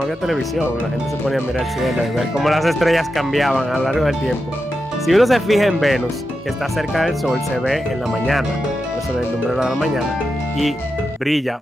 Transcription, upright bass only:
0, 0, Header, 1, 2, 480
1, 0, Start_track
1, 0, Key_signature, -1, "minor"
1, 0, Tempo, 391901
1, 979, Time_signature, 4, 2, 24, 8
1, 13672, End_track
2, 0, Start_track
2, 0, Title_t, "Upright bass"
2, 0, Program_c, 0, 32
2, 0, Note_on_c, 0, 33, 76
2, 236, Note_off_c, 0, 33, 0
2, 254, Note_on_c, 0, 33, 85
2, 370, Note_off_c, 0, 33, 0
2, 495, Note_on_c, 0, 37, 91
2, 953, Note_off_c, 0, 37, 0
2, 978, Note_on_c, 0, 38, 101
2, 1435, Note_off_c, 0, 38, 0
2, 1455, Note_on_c, 0, 38, 82
2, 1799, Note_off_c, 0, 38, 0
2, 1817, Note_on_c, 0, 38, 82
2, 2161, Note_off_c, 0, 38, 0
2, 2174, Note_on_c, 0, 38, 80
2, 2291, Note_off_c, 0, 38, 0
2, 2415, Note_on_c, 0, 34, 85
2, 2875, Note_off_c, 0, 34, 0
2, 2897, Note_on_c, 0, 33, 106
2, 3356, Note_off_c, 0, 33, 0
2, 3380, Note_on_c, 0, 33, 97
2, 3723, Note_off_c, 0, 33, 0
2, 3736, Note_on_c, 0, 33, 73
2, 4082, Note_off_c, 0, 33, 0
2, 4098, Note_on_c, 0, 33, 85
2, 4215, Note_off_c, 0, 33, 0
2, 4338, Note_on_c, 0, 33, 101
2, 4797, Note_off_c, 0, 33, 0
2, 4821, Note_on_c, 0, 38, 99
2, 5278, Note_off_c, 0, 38, 0
2, 5303, Note_on_c, 0, 38, 90
2, 5645, Note_off_c, 0, 38, 0
2, 5659, Note_on_c, 0, 38, 74
2, 6003, Note_off_c, 0, 38, 0
2, 6018, Note_on_c, 0, 38, 80
2, 6135, Note_off_c, 0, 38, 0
2, 6260, Note_on_c, 0, 34, 94
2, 6718, Note_off_c, 0, 34, 0
2, 6742, Note_on_c, 0, 33, 108
2, 7199, Note_off_c, 0, 33, 0
2, 7223, Note_on_c, 0, 33, 94
2, 7566, Note_off_c, 0, 33, 0
2, 7578, Note_on_c, 0, 33, 82
2, 7923, Note_off_c, 0, 33, 0
2, 7943, Note_on_c, 0, 33, 90
2, 8058, Note_off_c, 0, 33, 0
2, 8181, Note_on_c, 0, 33, 103
2, 8638, Note_off_c, 0, 33, 0
2, 8662, Note_on_c, 0, 38, 94
2, 9118, Note_off_c, 0, 38, 0
2, 9144, Note_on_c, 0, 33, 94
2, 9371, Note_off_c, 0, 33, 0
2, 9384, Note_on_c, 0, 38, 83
2, 9725, Note_off_c, 0, 38, 0
2, 9746, Note_on_c, 0, 33, 84
2, 9972, Note_off_c, 0, 33, 0
2, 10102, Note_on_c, 0, 38, 105
2, 10557, Note_off_c, 0, 38, 0
2, 10583, Note_on_c, 0, 33, 98
2, 11037, Note_off_c, 0, 33, 0
2, 11059, Note_on_c, 0, 40, 86
2, 11287, Note_off_c, 0, 40, 0
2, 11298, Note_on_c, 0, 33, 96
2, 11640, Note_off_c, 0, 33, 0
2, 11656, Note_on_c, 0, 40, 75
2, 11884, Note_off_c, 0, 40, 0
2, 12018, Note_on_c, 0, 37, 101
2, 12473, Note_off_c, 0, 37, 0
2, 12497, Note_on_c, 0, 38, 105
2, 12951, Note_off_c, 0, 38, 0
2, 12972, Note_on_c, 0, 33, 92
2, 13201, Note_off_c, 0, 33, 0
2, 13216, Note_on_c, 0, 38, 90
2, 13556, Note_off_c, 0, 38, 0
2, 13574, Note_on_c, 0, 33, 92
2, 13672, Note_off_c, 0, 33, 0
2, 13672, End_track
0, 0, End_of_file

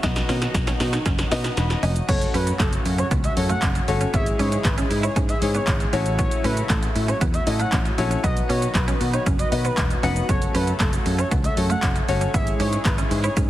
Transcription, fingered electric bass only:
0, 0, Header, 1, 2, 480
1, 0, Start_track
1, 0, Tempo, 512821
1, 31, Time_signature, 4, 2, 24, 8
1, 12632, End_track
2, 0, Start_track
2, 0, Title_t, "Fingered electric bass"
2, 0, Program_c, 0, 33
2, 30, Note_on_c, 0, 35, 111
2, 186, Note_off_c, 0, 35, 0
2, 271, Note_on_c, 0, 47, 105
2, 427, Note_off_c, 0, 47, 0
2, 509, Note_on_c, 0, 35, 108
2, 666, Note_off_c, 0, 35, 0
2, 751, Note_on_c, 0, 47, 101
2, 907, Note_off_c, 0, 47, 0
2, 990, Note_on_c, 0, 30, 95
2, 1146, Note_off_c, 0, 30, 0
2, 1231, Note_on_c, 0, 47, 102
2, 1387, Note_off_c, 0, 47, 0
2, 1472, Note_on_c, 0, 28, 90
2, 1628, Note_off_c, 0, 28, 0
2, 1711, Note_on_c, 0, 29, 97
2, 1867, Note_off_c, 0, 29, 0
2, 1952, Note_on_c, 0, 30, 107
2, 2108, Note_off_c, 0, 30, 0
2, 2192, Note_on_c, 0, 42, 95
2, 2348, Note_off_c, 0, 42, 0
2, 2431, Note_on_c, 0, 30, 108
2, 2587, Note_off_c, 0, 30, 0
2, 2673, Note_on_c, 0, 42, 93
2, 2828, Note_off_c, 0, 42, 0
2, 2912, Note_on_c, 0, 37, 94
2, 3068, Note_off_c, 0, 37, 0
2, 3153, Note_on_c, 0, 42, 109
2, 3308, Note_off_c, 0, 42, 0
2, 3391, Note_on_c, 0, 30, 95
2, 3547, Note_off_c, 0, 30, 0
2, 3633, Note_on_c, 0, 31, 91
2, 3788, Note_off_c, 0, 31, 0
2, 3872, Note_on_c, 0, 32, 115
2, 4028, Note_off_c, 0, 32, 0
2, 4112, Note_on_c, 0, 44, 110
2, 4268, Note_off_c, 0, 44, 0
2, 4350, Note_on_c, 0, 32, 98
2, 4506, Note_off_c, 0, 32, 0
2, 4592, Note_on_c, 0, 44, 100
2, 4748, Note_off_c, 0, 44, 0
2, 4832, Note_on_c, 0, 44, 109
2, 4987, Note_off_c, 0, 44, 0
2, 5071, Note_on_c, 0, 44, 104
2, 5227, Note_off_c, 0, 44, 0
2, 5310, Note_on_c, 0, 32, 99
2, 5467, Note_off_c, 0, 32, 0
2, 5550, Note_on_c, 0, 33, 104
2, 5863, Note_off_c, 0, 33, 0
2, 6030, Note_on_c, 0, 45, 98
2, 6186, Note_off_c, 0, 45, 0
2, 6269, Note_on_c, 0, 33, 107
2, 6426, Note_off_c, 0, 33, 0
2, 6509, Note_on_c, 0, 45, 101
2, 6666, Note_off_c, 0, 45, 0
2, 6751, Note_on_c, 0, 40, 103
2, 6907, Note_off_c, 0, 40, 0
2, 6990, Note_on_c, 0, 45, 99
2, 7146, Note_off_c, 0, 45, 0
2, 7230, Note_on_c, 0, 33, 97
2, 7386, Note_off_c, 0, 33, 0
2, 7472, Note_on_c, 0, 34, 98
2, 7627, Note_off_c, 0, 34, 0
2, 7711, Note_on_c, 0, 35, 111
2, 7867, Note_off_c, 0, 35, 0
2, 7951, Note_on_c, 0, 47, 102
2, 8107, Note_off_c, 0, 47, 0
2, 8190, Note_on_c, 0, 35, 109
2, 8346, Note_off_c, 0, 35, 0
2, 8430, Note_on_c, 0, 47, 102
2, 8586, Note_off_c, 0, 47, 0
2, 8671, Note_on_c, 0, 30, 94
2, 8827, Note_off_c, 0, 30, 0
2, 8910, Note_on_c, 0, 47, 99
2, 9066, Note_off_c, 0, 47, 0
2, 9150, Note_on_c, 0, 28, 85
2, 9306, Note_off_c, 0, 28, 0
2, 9390, Note_on_c, 0, 29, 99
2, 9547, Note_off_c, 0, 29, 0
2, 9631, Note_on_c, 0, 30, 108
2, 9787, Note_off_c, 0, 30, 0
2, 9871, Note_on_c, 0, 42, 95
2, 10027, Note_off_c, 0, 42, 0
2, 10110, Note_on_c, 0, 30, 104
2, 10266, Note_off_c, 0, 30, 0
2, 10351, Note_on_c, 0, 42, 95
2, 10507, Note_off_c, 0, 42, 0
2, 10591, Note_on_c, 0, 37, 95
2, 10747, Note_off_c, 0, 37, 0
2, 10832, Note_on_c, 0, 42, 112
2, 10988, Note_off_c, 0, 42, 0
2, 11070, Note_on_c, 0, 30, 96
2, 11227, Note_off_c, 0, 30, 0
2, 11312, Note_on_c, 0, 31, 94
2, 11468, Note_off_c, 0, 31, 0
2, 11551, Note_on_c, 0, 32, 113
2, 11707, Note_off_c, 0, 32, 0
2, 11791, Note_on_c, 0, 44, 103
2, 11947, Note_off_c, 0, 44, 0
2, 12030, Note_on_c, 0, 32, 96
2, 12187, Note_off_c, 0, 32, 0
2, 12271, Note_on_c, 0, 44, 100
2, 12427, Note_off_c, 0, 44, 0
2, 12512, Note_on_c, 0, 44, 108
2, 12632, Note_off_c, 0, 44, 0
2, 12632, End_track
0, 0, End_of_file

